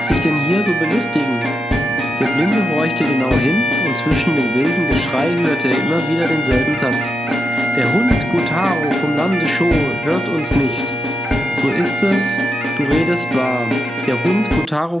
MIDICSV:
0, 0, Header, 1, 3, 480
1, 0, Start_track
1, 0, Key_signature, -2, "major"
1, 0, Tempo, 533333
1, 99, Time_signature, 6, 3, 24, 8
1, 13187, End_track
2, 0, Start_track
2, 0, Title_t, "Bagpipes"
2, 0, Program_c, 0, 109
2, 0, Note_on_c, 0, 46, 89
2, 0, Note_on_c, 0, 58, 89
2, 67, Note_on_c, 0, 79, 121
2, 107, Note_off_c, 0, 79, 0
2, 107, Note_on_c, 0, 75, 121
2, 590, Note_off_c, 0, 75, 0
2, 590, Note_on_c, 0, 74, 103
2, 759, Note_off_c, 0, 74, 0
2, 759, Note_on_c, 0, 72, 69
2, 827, Note_off_c, 0, 72, 0
2, 827, Note_on_c, 0, 70, 97
2, 1275, Note_off_c, 0, 70, 0
2, 1275, Note_on_c, 0, 74, 92
2, 1309, Note_off_c, 0, 74, 0
2, 1309, Note_on_c, 0, 72, 92
2, 1548, Note_off_c, 0, 72, 0
2, 1548, Note_on_c, 0, 74, 102
2, 1792, Note_off_c, 0, 74, 0
2, 1792, Note_on_c, 0, 75, 98
2, 1996, Note_off_c, 0, 75, 0
2, 1996, Note_on_c, 0, 79, 110
2, 2032, Note_off_c, 0, 79, 0
2, 2032, Note_on_c, 0, 77, 110
2, 2168, Note_off_c, 0, 77, 0
2, 2168, Note_on_c, 0, 79, 76
2, 2201, Note_off_c, 0, 79, 0
2, 2201, Note_on_c, 0, 77, 76
2, 2272, Note_off_c, 0, 77, 0
2, 2272, Note_on_c, 0, 75, 108
2, 2711, Note_off_c, 0, 75, 0
2, 2711, Note_on_c, 0, 77, 96
2, 2752, Note_off_c, 0, 77, 0
2, 2752, Note_on_c, 0, 75, 96
2, 2882, Note_off_c, 0, 75, 0
2, 2882, Note_on_c, 0, 77, 85
2, 2920, Note_off_c, 0, 77, 0
2, 2920, Note_on_c, 0, 75, 85
2, 2990, Note_off_c, 0, 75, 0
2, 2990, Note_on_c, 0, 74, 109
2, 3474, Note_off_c, 0, 74, 0
2, 3474, Note_on_c, 0, 72, 97
2, 3714, Note_off_c, 0, 72, 0
2, 3714, Note_on_c, 0, 70, 91
2, 4149, Note_off_c, 0, 70, 0
2, 4149, Note_on_c, 0, 77, 89
2, 4187, Note_off_c, 0, 77, 0
2, 4187, Note_on_c, 0, 74, 89
2, 4421, Note_off_c, 0, 74, 0
2, 4421, Note_on_c, 0, 70, 105
2, 4489, Note_off_c, 0, 70, 0
2, 4489, Note_on_c, 0, 72, 85
2, 4553, Note_off_c, 0, 72, 0
2, 4553, Note_on_c, 0, 70, 102
2, 4843, Note_off_c, 0, 70, 0
2, 4843, Note_on_c, 0, 75, 75
2, 4919, Note_off_c, 0, 75, 0
2, 4919, Note_on_c, 0, 74, 93
2, 5157, Note_off_c, 0, 74, 0
2, 5157, Note_on_c, 0, 77, 107
2, 5595, Note_off_c, 0, 77, 0
2, 5595, Note_on_c, 0, 79, 94
2, 5628, Note_off_c, 0, 79, 0
2, 5628, Note_on_c, 0, 77, 94
2, 5860, Note_off_c, 0, 77, 0
2, 5860, Note_on_c, 0, 74, 106
2, 6062, Note_off_c, 0, 74, 0
2, 6062, Note_on_c, 0, 77, 85
2, 6101, Note_off_c, 0, 77, 0
2, 6101, Note_on_c, 0, 74, 85
2, 6308, Note_off_c, 0, 74, 0
2, 6308, Note_on_c, 0, 77, 90
2, 6338, Note_off_c, 0, 77, 0
2, 6338, Note_on_c, 0, 75, 90
2, 6548, Note_off_c, 0, 75, 0
2, 6548, Note_on_c, 0, 79, 97
2, 6583, Note_off_c, 0, 79, 0
2, 6583, Note_on_c, 0, 77, 97
2, 7275, Note_off_c, 0, 77, 0
2, 7275, Note_on_c, 0, 79, 93
2, 7306, Note_off_c, 0, 79, 0
2, 7306, Note_on_c, 0, 70, 93
2, 7548, Note_off_c, 0, 70, 0
2, 7548, Note_on_c, 0, 72, 91
2, 7721, Note_off_c, 0, 72, 0
2, 7721, Note_on_c, 0, 75, 73
2, 7784, Note_off_c, 0, 75, 0
2, 7784, Note_on_c, 0, 74, 86
2, 7951, Note_off_c, 0, 74, 0
2, 7951, Note_on_c, 0, 79, 71
2, 8023, Note_off_c, 0, 79, 0
2, 8023, Note_on_c, 0, 77, 102
2, 8392, Note_off_c, 0, 77, 0
2, 8392, Note_on_c, 0, 74, 86
2, 8511, Note_off_c, 0, 74, 0
2, 8511, Note_on_c, 0, 72, 86
2, 8746, Note_off_c, 0, 72, 0
2, 8746, Note_on_c, 0, 70, 80
2, 9029, Note_off_c, 0, 70, 0
2, 9029, Note_on_c, 0, 72, 59
2, 9067, Note_off_c, 0, 72, 0
2, 9067, Note_on_c, 0, 70, 82
2, 9343, Note_off_c, 0, 70, 0
2, 9343, Note_on_c, 0, 68, 54
2, 9394, Note_off_c, 0, 68, 0
2, 9394, Note_on_c, 0, 70, 69
2, 10123, Note_off_c, 0, 70, 0
2, 10123, Note_on_c, 0, 79, 82
2, 10178, Note_off_c, 0, 79, 0
2, 10178, Note_on_c, 0, 77, 94
2, 10513, Note_off_c, 0, 77, 0
2, 10513, Note_on_c, 0, 75, 61
2, 10542, Note_off_c, 0, 75, 0
2, 10542, Note_on_c, 0, 74, 79
2, 10620, Note_off_c, 0, 74, 0
2, 10620, Note_on_c, 0, 79, 95
2, 10661, Note_off_c, 0, 79, 0
2, 10661, Note_on_c, 0, 77, 95
2, 10904, Note_off_c, 0, 77, 0
2, 10904, Note_on_c, 0, 74, 92
2, 11264, Note_off_c, 0, 74, 0
2, 11264, Note_on_c, 0, 75, 92
2, 11350, Note_off_c, 0, 75, 0
2, 11350, Note_on_c, 0, 77, 82
2, 11382, Note_off_c, 0, 77, 0
2, 11382, Note_on_c, 0, 74, 82
2, 11526, Note_off_c, 0, 74, 0
2, 11526, Note_on_c, 0, 77, 72
2, 11560, Note_off_c, 0, 77, 0
2, 11560, Note_on_c, 0, 74, 72
2, 11625, Note_off_c, 0, 74, 0
2, 11625, Note_on_c, 0, 72, 88
2, 11983, Note_off_c, 0, 72, 0
2, 11983, Note_on_c, 0, 70, 75
2, 12109, Note_off_c, 0, 70, 0
2, 12109, Note_on_c, 0, 72, 87
2, 12339, Note_off_c, 0, 72, 0
2, 12339, Note_on_c, 0, 70, 93
2, 12464, Note_off_c, 0, 70, 0
2, 12464, Note_on_c, 0, 72, 62
2, 12503, Note_off_c, 0, 72, 0
2, 12503, Note_on_c, 0, 70, 90
2, 12631, Note_off_c, 0, 70, 0
2, 12631, Note_on_c, 0, 68, 61
2, 12669, Note_off_c, 0, 68, 0
2, 12669, Note_on_c, 0, 70, 84
2, 12830, Note_off_c, 0, 70, 0
2, 12830, Note_on_c, 0, 68, 76
2, 13064, Note_off_c, 0, 68, 0
2, 13064, Note_on_c, 0, 72, 99
2, 13187, Note_off_c, 0, 46, 0
2, 13187, Note_off_c, 0, 58, 0
2, 13187, Note_off_c, 0, 72, 0
2, 13187, End_track
3, 0, Start_track
3, 0, Title_t, "Drums"
3, 102, Note_on_c, 9, 35, 60
3, 102, Note_on_c, 9, 38, 94
3, 192, Note_off_c, 9, 35, 0
3, 192, Note_off_c, 9, 38, 0
3, 461, Note_on_c, 9, 38, 72
3, 551, Note_off_c, 9, 38, 0
3, 819, Note_on_c, 9, 38, 93
3, 909, Note_off_c, 9, 38, 0
3, 1062, Note_on_c, 9, 38, 68
3, 1152, Note_off_c, 9, 38, 0
3, 1182, Note_on_c, 9, 38, 26
3, 1272, Note_off_c, 9, 38, 0
3, 1300, Note_on_c, 9, 38, 82
3, 1390, Note_off_c, 9, 38, 0
3, 1539, Note_on_c, 9, 35, 60
3, 1539, Note_on_c, 9, 38, 90
3, 1629, Note_off_c, 9, 35, 0
3, 1629, Note_off_c, 9, 38, 0
3, 1782, Note_on_c, 9, 38, 78
3, 1872, Note_off_c, 9, 38, 0
3, 2022, Note_on_c, 9, 38, 78
3, 2112, Note_off_c, 9, 38, 0
3, 2260, Note_on_c, 9, 38, 98
3, 2350, Note_off_c, 9, 38, 0
3, 2501, Note_on_c, 9, 38, 78
3, 2591, Note_off_c, 9, 38, 0
3, 2739, Note_on_c, 9, 38, 90
3, 2829, Note_off_c, 9, 38, 0
3, 2979, Note_on_c, 9, 35, 68
3, 2979, Note_on_c, 9, 38, 112
3, 3069, Note_off_c, 9, 35, 0
3, 3069, Note_off_c, 9, 38, 0
3, 3342, Note_on_c, 9, 38, 91
3, 3432, Note_off_c, 9, 38, 0
3, 3701, Note_on_c, 9, 35, 59
3, 3701, Note_on_c, 9, 38, 101
3, 3791, Note_off_c, 9, 35, 0
3, 3791, Note_off_c, 9, 38, 0
3, 3943, Note_on_c, 9, 38, 79
3, 4033, Note_off_c, 9, 38, 0
3, 4183, Note_on_c, 9, 38, 88
3, 4273, Note_off_c, 9, 38, 0
3, 4420, Note_on_c, 9, 35, 65
3, 4420, Note_on_c, 9, 38, 104
3, 4510, Note_off_c, 9, 35, 0
3, 4510, Note_off_c, 9, 38, 0
3, 4663, Note_on_c, 9, 38, 93
3, 4753, Note_off_c, 9, 38, 0
3, 4902, Note_on_c, 9, 38, 93
3, 4992, Note_off_c, 9, 38, 0
3, 5142, Note_on_c, 9, 38, 99
3, 5232, Note_off_c, 9, 38, 0
3, 5383, Note_on_c, 9, 38, 72
3, 5473, Note_off_c, 9, 38, 0
3, 5622, Note_on_c, 9, 38, 81
3, 5712, Note_off_c, 9, 38, 0
3, 5861, Note_on_c, 9, 35, 60
3, 5861, Note_on_c, 9, 38, 91
3, 5951, Note_off_c, 9, 35, 0
3, 5951, Note_off_c, 9, 38, 0
3, 6223, Note_on_c, 9, 38, 85
3, 6313, Note_off_c, 9, 38, 0
3, 6582, Note_on_c, 9, 38, 104
3, 6672, Note_off_c, 9, 38, 0
3, 6819, Note_on_c, 9, 38, 82
3, 6909, Note_off_c, 9, 38, 0
3, 6940, Note_on_c, 9, 38, 30
3, 7030, Note_off_c, 9, 38, 0
3, 7059, Note_on_c, 9, 38, 87
3, 7149, Note_off_c, 9, 38, 0
3, 7298, Note_on_c, 9, 35, 71
3, 7298, Note_on_c, 9, 38, 104
3, 7388, Note_off_c, 9, 35, 0
3, 7388, Note_off_c, 9, 38, 0
3, 7539, Note_on_c, 9, 38, 87
3, 7629, Note_off_c, 9, 38, 0
3, 7779, Note_on_c, 9, 38, 94
3, 7869, Note_off_c, 9, 38, 0
3, 8019, Note_on_c, 9, 38, 103
3, 8109, Note_off_c, 9, 38, 0
3, 8258, Note_on_c, 9, 38, 79
3, 8348, Note_off_c, 9, 38, 0
3, 8499, Note_on_c, 9, 38, 90
3, 8589, Note_off_c, 9, 38, 0
3, 8738, Note_on_c, 9, 35, 65
3, 8738, Note_on_c, 9, 38, 100
3, 8828, Note_off_c, 9, 35, 0
3, 8828, Note_off_c, 9, 38, 0
3, 9100, Note_on_c, 9, 38, 83
3, 9190, Note_off_c, 9, 38, 0
3, 9338, Note_on_c, 9, 38, 29
3, 9428, Note_off_c, 9, 38, 0
3, 9460, Note_on_c, 9, 35, 58
3, 9460, Note_on_c, 9, 38, 88
3, 9550, Note_off_c, 9, 35, 0
3, 9550, Note_off_c, 9, 38, 0
3, 9579, Note_on_c, 9, 38, 30
3, 9669, Note_off_c, 9, 38, 0
3, 9700, Note_on_c, 9, 38, 77
3, 9790, Note_off_c, 9, 38, 0
3, 9820, Note_on_c, 9, 38, 27
3, 9910, Note_off_c, 9, 38, 0
3, 9937, Note_on_c, 9, 38, 77
3, 10027, Note_off_c, 9, 38, 0
3, 10179, Note_on_c, 9, 35, 62
3, 10179, Note_on_c, 9, 38, 96
3, 10269, Note_off_c, 9, 35, 0
3, 10269, Note_off_c, 9, 38, 0
3, 10419, Note_on_c, 9, 38, 88
3, 10509, Note_off_c, 9, 38, 0
3, 10661, Note_on_c, 9, 38, 83
3, 10751, Note_off_c, 9, 38, 0
3, 10902, Note_on_c, 9, 38, 85
3, 10992, Note_off_c, 9, 38, 0
3, 11142, Note_on_c, 9, 38, 78
3, 11232, Note_off_c, 9, 38, 0
3, 11380, Note_on_c, 9, 38, 75
3, 11470, Note_off_c, 9, 38, 0
3, 11621, Note_on_c, 9, 35, 52
3, 11621, Note_on_c, 9, 38, 91
3, 11711, Note_off_c, 9, 35, 0
3, 11711, Note_off_c, 9, 38, 0
3, 11979, Note_on_c, 9, 38, 78
3, 12069, Note_off_c, 9, 38, 0
3, 12221, Note_on_c, 9, 38, 27
3, 12311, Note_off_c, 9, 38, 0
3, 12340, Note_on_c, 9, 38, 97
3, 12430, Note_off_c, 9, 38, 0
3, 12458, Note_on_c, 9, 38, 26
3, 12548, Note_off_c, 9, 38, 0
3, 12580, Note_on_c, 9, 38, 62
3, 12670, Note_off_c, 9, 38, 0
3, 12701, Note_on_c, 9, 38, 26
3, 12791, Note_off_c, 9, 38, 0
3, 12821, Note_on_c, 9, 38, 76
3, 12911, Note_off_c, 9, 38, 0
3, 13058, Note_on_c, 9, 35, 56
3, 13058, Note_on_c, 9, 38, 93
3, 13148, Note_off_c, 9, 35, 0
3, 13148, Note_off_c, 9, 38, 0
3, 13187, End_track
0, 0, End_of_file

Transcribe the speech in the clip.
sich denn hier so belustigen? Der Blinde horchte genau hin, und zwischen dem wilden Geschrei hörte er immer wieder denselben Satz. Der Hund Gotaro vom Lande Sho hört uns nicht. So ist es, du redest wahr. Der Hund Gotaro